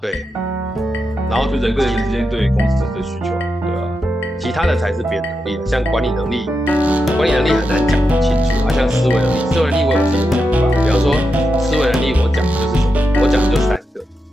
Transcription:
0.13 upright bass D2, claves
0.35 grand piano F#3 F#4 F#5
0.75 upright bass D2, grand piano A3 A4 C#5
0.95 claves
1.17 grand piano F#3 F#4 F#5
1.36 upright bass G1, grand piano A3 A4 C#5, claves
1.79 grand piano G3 G4 G5
1.98 claves
2.19 grand piano A#3 A#4 D5
2.39 upright bass C2
2.59 grand piano E3 E4 E5, claves
2.80 grand piano G3 G4 A#4
3.00 upright bass F2
3.21 grand piano F3 F4 F5
3.41 claves
3.62 grand piano F3 F4 F5
4.02 upright bass F2, grand piano A3 A4 C5
4.23 claves
4.43 grand piano F3 F4 F5
4.63 upright bass E2, grand piano A3 A4 C5, claves
5.04 grand piano E3 E4 E5
5.24 claves
5.45 grand piano G3 G4 B4
5.66 upright bass A1
5.85 grand piano E3 E4 E5, claves
6.06 grand piano G3 G4 A4
6.26 upright bass D2
6.47 grand piano D3 D4 D5
6.67 tenor saxophone F#3, trombone D4, high conga, long guiro, claves
6.87 grand piano F#3 F#4 A4, high conga
7.07 tenor saxophone A3, trombone F#4, high conga, short guiro
7.27 upright bass A1, grand piano D3 D4 D5, short guiro
7.48 grand piano F#3 F#4 A4, tenor saxophone A3, trombone E4, high conga, long guiro, claves
7.69 grand piano F#3 F#4 A4, tenor saxophone F#3, trombone D4, high conga
7.88 upright bass F#1, high conga, short guiro, claves
8.09 grand piano E3 E4 E5, tenor saxophone E3, trombone B3, high conga, short guiro
8.30 grand piano E3 E4 E5, high conga, long guiro
8.50 tenor saxophone C#3, trombone A3, high conga, claves
8.70 tenor saxophone E3, grand piano A3 A4 C#5, trombone B3, high conga, short guiro
8.90 upright bass B1, tenor saxophone D#3, trombone C4, high conga, short guiro
9.10 grand piano F#3 F#4 A4, high conga, long guiro, claves
9.30 upright bass D#2, grand piano F#3 F#4 A4, high conga
9.51 upright bass E2, high conga, short guiro
9.72 grand piano E3 E4 E5, short guiro
9.91 tenor saxophone G3, trombone D4, high conga, long guiro, claves
10.12 grand piano G3 G4 B4, high conga
10.25 tenor saxophone G3, trombone F4
10.32 tenor saxophone B3, trombone F#4, high conga, short guiro
10.52 upright bass B1, grand piano E3 E4 E5, short guiro
10.72 grand piano G3 G4 B4, tenor saxophone G3, trombone E4, high conga, long guiro, claves
10.92 grand piano G3 G4 B4, trombone D4, high conga
10.96 tenor saxophone F#3
11.13 upright bass A1, tenor saxophone E3, trombone C#4, high conga, short guiro, claves
11.33 grand piano E3 E4 E5, tenor saxophone E3, trombone C4, high conga, short guiro
11.53 grand piano E3 E4 E5, high conga, long guiro
11.73 high conga, claves
11.94 grand piano G3 G4 A4, high conga, short guiro
12.14 upright bass D2, high conga, short guiro
12.34 grand piano F#3 F#4 A4, high conga, long guiro, claves
12.55 grand piano F#3 F#4 A4, high conga
12.74 upright bass G1, high conga, short guiro
12.95 grand piano D3 D4 D5, short guiro
13.15 tenor saxophone F#3, trombone D4, high conga, long guiro, claves
13.36 grand piano G3 F#4 G4, high conga
13.55 tenor saxophone A3, trombone F#4, high conga, short guiro

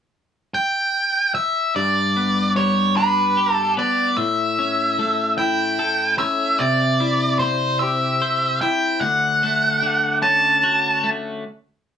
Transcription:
0.54 lead electric guitar G5
1.35 lead electric guitar E5
1.76 clean electric guitar G2, lead electric guitar D5
2.17 clean electric guitar B3
2.56 clean electric guitar G3, lead electric guitar C#5
2.97 clean electric guitar D4, lead electric guitar B4
3.37 clean electric guitar G4
3.53 lead electric guitar A4
3.77 clean electric guitar B3, lead electric guitar D5
4.17 clean electric guitar A2, lead electric guitar E5
4.59 clean electric guitar C#4
4.99 clean electric guitar A3
5.38 clean electric guitar E4, lead electric guitar G5
5.79 clean electric guitar A4
6.19 clean electric guitar C#4, lead electric guitar E5
6.59 clean electric guitar C3, lead electric guitar D5, vibraphone E5
7.00 clean electric guitar E4, vibraphone D5
7.39 clean electric guitar C4, lead electric guitar C5
7.79 clean electric guitar G4, vibraphone C5, lead electric guitar E5
8.22 clean electric guitar C5
8.61 clean electric guitar E4, lead electric guitar G5
9.01 clean electric guitar D2, lead electric guitar F#5
9.43 clean electric guitar A3
9.83 clean electric guitar D3
10.22 clean electric guitar C#4, lead electric guitar A5
10.63 clean electric guitar F#4
11.04 clean electric guitar A3

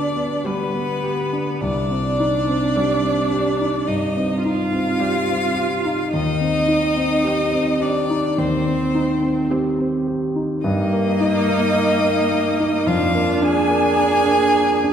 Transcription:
Already playing: grand piano D3 B3 D4 G4, cello D4, violin D5
0.16 grand piano B3
0.44 viola G3, cello B3, grand piano G4, violin B4
0.74 grand piano B3
1.03 grand piano G4
1.33 grand piano D4
1.61 grand piano C2, cello D4, violin D5
1.90 grand piano C4
2.19 grand piano D#4
2.48 grand piano C4
2.76 viola G3, grand piano G4
3.04 grand piano C4
3.32 grand piano G4
3.60 grand piano D#4
3.87 grand piano G2, cello D#4, violin D#5
4.16 grand piano C4
4.42 grand piano D#4, cello F4, violin F5
4.73 grand piano C4
5.01 viola G3, grand piano G4
5.29 grand piano C4
5.56 grand piano G4
5.85 grand piano D#4
6.12 grand piano D#2, cello D#4, violin D#5
6.40 grand piano C4
6.68 grand piano D#4
6.96 grand piano C4
7.24 viola C4, grand piano G4
7.52 grand piano C4
7.81 cello D4, grand piano G4, violin D5
8.10 grand piano D#4
8.38 grand piano D#2, cello C4, violin C5
8.66 grand piano C4
8.95 grand piano D#4
9.22 grand piano C4
9.50 viola C4, grand piano G4
9.79 grand piano C4
10.07 grand piano G4
10.35 grand piano D#4
10.63 grand piano G2, viola A#3, cello D#4, violin D#5
10.93 grand piano A#3
11.20 grand piano D#4
11.47 grand piano A#3
11.75 grand piano A#4
12.04 grand piano A#3
12.32 grand piano A#4
12.60 grand piano D#4
12.86 grand piano F2, viola D4, cello F4, violin F5
13.14 grand piano A#3
13.41 grand piano D4, cello G#4, violin G#5
13.69 grand piano A#3
13.97 grand piano A#4
14.26 grand piano A#3
14.56 grand piano A#4
14.84 grand piano D4

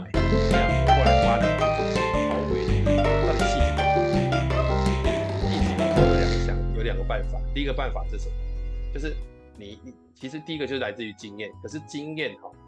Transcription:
0.14 upright bass F1, upright piano E3 E4 E5, resonator guitar played with a steel bar C5 E5, high bongo, high conga, long guiro
0.32 upright piano A3 A4 C5, high bongo, high conga
0.51 resonator guitar played with a steel bar C5 F5, high bongo, high conga, short guiro
0.68 upright bass C2, upright piano E3 E4 E5, high conga, short guiro
0.87 resonator guitar played with a steel bar E5 G5, high bongo, high conga, long guiro
1.05 upright piano A3 A4 C5, resonator guitar played with a steel bar D5 F5, high bongo, high conga
1.22 upright bass A1, high bongo, low bongo, high conga, short guiro
1.41 upright piano D#3 D#4 D#5, resonator guitar played with a steel bar C5 E5, high bongo, high conga, short guiro
1.59 resonator guitar played with a steel bar D#5 G5, high bongo, high conga, long guiro
1.77 upright piano G3 G4 A4, high bongo, high conga
1.95 resonator guitar played with a steel bar A4 C5, high bongo, high conga, short guiro
2.13 upright bass D2, upright piano D3 D4 D5, short guiro
2.31 high bongo, high conga, long guiro
2.50 upright bass A1, upright piano F#3 F#4 A4, high bongo, high conga
2.68 upright bass G1, high bongo, low bongo, high conga, short guiro
2.86 upright piano D3 D4 D5, high bongo, high conga, short guiro
2.98 resonator guitar played with a steel bar F5
3.04 upright piano D3 D4 D5, resonator guitar played with a steel bar A#4 E5, high bongo, high conga, long guiro
3.22 upright piano F3 F4 G4, high bongo, high conga
3.39 resonator guitar played with a steel bar D5 F5, high bongo, high conga, short guiro
3.58 upright bass D2, upright piano D3 D4 D5, high conga, short guiro
3.77 resonator guitar played with a steel bar D5 G5, high bongo, high conga, long guiro
3.95 upright piano F3 F4 G4, high bongo, high conga
4.13 upright bass C2, high bongo, low bongo, high conga, short guiro
4.32 upright piano E3 E4 E5, resonator guitar played with a steel bar D5 F5, high bongo, short guiro
4.50 resonator guitar played with a steel bar C5 E5, high bongo, high conga, long guiro
4.67 upright piano G3 G4 A#4, high bongo, high conga
4.86 high bongo, high conga, short guiro
5.04 upright bass G2, upright piano E3 E4 E5, high bongo, short guiro
5.17 high bongo
5.23 high conga, long guiro
5.29 high bongo
5.41 upright bass G2, upright piano G3 G4 A#4, low bongo, high conga
5.54 low bongo
5.59 upright bass F2, high conga, short guiro
5.66 low bongo
5.78 upright piano E3 E4 E5, low bongo, high conga, short guiro
5.91 low bongo
5.96 upright bass F1, upright piano F3 C4 F4 A4 C5, resonator guitar played with a steel bar F5, low bongo, low conga, long guiro

